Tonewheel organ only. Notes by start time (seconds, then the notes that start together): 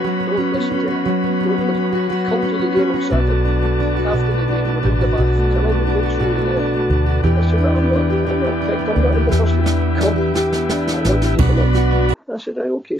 Already playing: F#4 B4 C#5 B5
3.12 D5 A5
7.23 E4 B4 G5
9.32 E5
11.40 F#4 B4 D5 B5